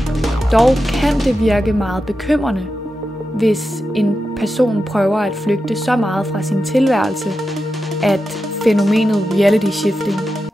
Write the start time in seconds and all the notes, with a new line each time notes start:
Already playing: D#1 D#3 A#3 D#4 G#4 A#4 D6
0.06 D#4, closed hi-hat, ride
0.15 snare, closed hi-hat
0.24 A#1 A#4, snare, closed hi-hat, ride
0.33 snare, ride
0.41 A#1 A#4, kick, closed hi-hat, ride
0.50 closed hi-hat
0.59 F1 D#4, snare, closed hi-hat, ride
0.67 snare, closed hi-hat, ride
0.76 snare, closed hi-hat, ride
0.85 snare, ride
0.94 F4, snare, closed hi-hat
1.02 snare, ride
1.11 A#4, closed hi-hat, ride
1.20 snare
1.28 D#3 A#3 D#4 F4, impact
1.36 A#4
1.46 D#4
1.63 A#4
1.71 A#5
1.81 A#4
1.98 D#4
2.33 F4
2.51 A#4
2.68 D#4
2.86 D#4
3.03 A#4
3.20 A#4
3.38 D#4
3.73 F4
3.90 A#4
4.08 D#4
4.25 D#4
4.42 A#4
4.60 A#4
4.77 D#4
5.12 F4
5.30 A#4
5.47 D#4
5.64 D#4
5.82 A#4
5.99 A#4
6.17 D#4
6.34 D#4
6.52 D#4
6.69 A#4
6.86 G#3 D#4 A#4, ride
7.04 D#4, ride
7.21 A#4, ride
7.30 snare
7.39 A#4, ride
7.48 snare
7.56 D#4, ride
7.74 snare, ride
7.83 snare
7.91 F4, ride
8.00 snare
8.09 D#4, ride
8.26 D#4, ride
8.35 snare
8.44 D#4, ride
8.61 A#4, ride
8.70 ride
8.79 A#4, open hi-hat
8.87 snare
8.96 D#4, ride
9.13 ride
9.31 F4, ride
9.48 D#4, ride
9.66 D#4, ride
9.83 D#4, ride
10.01 A#4, ride
10.09 snare
10.18 A#4, ride
10.27 snare
10.35 D#4, ride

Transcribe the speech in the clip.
Dog kan det virke meget bekymrende, hvis en person prøver at flygte så meget fra sin tilværelse, at fænomenet reality shifting